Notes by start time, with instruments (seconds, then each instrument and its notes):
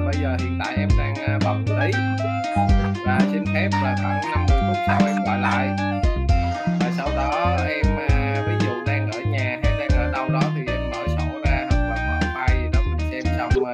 Already playing: picked electric bass F2
0.13 clean electric guitar C4, closed hi-hat
0.38 clean electric guitar C4, snare, closed hi-hat
0.64 clean electric guitar D#4, closed hi-hat
0.77 picked electric bass G2
0.90 picked electric bass G#2, clean electric guitar F4, kick, closed hi-hat
1.02 picked electric bass G#2
1.15 clean electric guitar D#4, closed hi-hat
1.27 picked electric bass G#2
1.41 picked electric bass G#2, clean electric guitar C4, soprano saxophone D#5, snare, closed hi-hat
1.66 picked electric bass G#2, clean electric guitar D4, soprano saxophone D#5, closed hi-hat
1.81 soprano saxophone G#5
1.92 clean electric guitar C4, soprano saxophone G5, closed hi-hat
2.18 clean electric guitar C4, soprano saxophone F5, closed hi-hat
2.44 clean electric guitar D#4, closed hi-hat
2.56 picked electric bass G2
2.68 picked electric bass G2, clean electric guitar G4, kick, closed hi-hat
2.82 picked electric bass G2
2.95 clean electric guitar F4, closed hi-hat
3.06 picked electric bass G2
3.18 picked electric bass G3, clean electric guitar D4, snare, closed hi-hat
3.45 picked electric bass G2, clean electric guitar D#4, closed hi-hat
3.72 clean electric guitar D4, soprano saxophone A#5, closed hi-hat
3.84 soprano saxophone G#5
3.97 clean electric guitar D4, soprano saxophone G5, closed hi-hat
4.10 soprano saxophone G#5
4.22 clean electric guitar F4, soprano saxophone A#5, closed hi-hat
4.35 picked electric bass F2, soprano saxophone G5
4.48 clean electric guitar G4, soprano saxophone F5, kick, closed hi-hat
4.61 picked electric bass G2
4.74 clean electric guitar F4, snare, closed hi-hat
4.87 picked electric bass G2
5.00 picked electric bass G3, clean electric guitar D4, snare, closed hi-hat
5.25 picked electric bass G2, clean electric guitar D#4, soprano saxophone G5, closed hi-hat
5.51 clean electric guitar D4, closed hi-hat
5.78 clean electric guitar D4, soprano saxophone G#5, closed hi-hat
5.92 soprano saxophone F5
6.03 clean electric guitar F4, soprano saxophone D#5, kick, snare, closed hi-hat
6.16 picked electric bass C2
6.29 picked electric bass F2, clean electric guitar C4, soprano saxophone F5, kick, closed hi-hat
6.54 clean electric guitar D#4, closed hi-hat
6.67 picked electric bass F3
6.81 clean electric guitar F4, snare, closed hi-hat
7.06 picked electric bass C2, clean electric guitar D#4, soprano saxophone D#5, snare, closed hi-hat
7.31 clean electric guitar F4, soprano saxophone D5, closed hi-hat
7.45 picked electric bass F2
7.57 clean electric guitar D#4, soprano saxophone C5, closed hi-hat
7.81 picked electric bass G2, clean electric guitar D#4, soprano saxophone A#4, kick, closed hi-hat
8.07 picked electric bass G#2, clean electric guitar C4, soprano saxophone G#4, kick, closed hi-hat
8.34 clean electric guitar D#4, closed hi-hat
8.47 picked electric bass G#2
8.60 clean electric guitar F4, snare, closed hi-hat
8.86 picked electric bass G#2, clean electric guitar D#4, closed hi-hat
9.12 clean electric guitar F4, closed hi-hat
9.25 picked electric bass G#2
9.38 clean electric guitar D#4, closed hi-hat
9.63 picked electric bass G#2, clean electric guitar D#4, soprano saxophone D5, kick, snare, closed hi-hat
9.89 picked electric bass D#2, clean electric guitar D4, soprano saxophone C5, kick, closed hi-hat
10.15 clean electric guitar D#4, closed hi-hat
10.29 picked electric bass D#3
10.40 clean electric guitar F4, snare, closed hi-hat
10.67 picked electric bass A#1, clean electric guitar D#4, soprano saxophone D5, closed hi-hat
10.92 clean electric guitar F4, closed hi-hat
11.07 picked electric bass D#2
11.18 clean electric guitar D#4, soprano saxophone D#5, closed hi-hat
11.44 picked electric bass D#2, clean electric guitar D#4, soprano saxophone F5, kick, closed hi-hat
11.70 picked electric bass A#1, clean electric guitar D4, soprano saxophone G5, kick, closed hi-hat
11.96 clean electric guitar D#4, closed hi-hat
12.09 picked electric bass D#2
12.21 clean electric guitar F4, snare, closed hi-hat
12.48 picked electric bass D#2, clean electric guitar D#4, kick, closed hi-hat
12.73 clean electric guitar F4, kick, closed hi-hat
12.86 picked electric bass D#2
12.99 clean electric guitar D#4, snare, closed hi-hat
13.25 picked electric bass E2, clean electric guitar D#4, soprano saxophone F5, snare, closed hi-hat
13.50 picked electric bass F2, clean electric guitar C4, soprano saxophone G5, kick, closed hi-hat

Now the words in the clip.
bây giờ hiện tại em đang ờ, bận tí. Và xin phép là khoảng 50 phút sau em gọi lại. Và sau đó em ờ, ví dụ đang ở nhà hay đang ở đâu đó thì em mở sổ ra hoặc là mở file gì đó, mình xem xong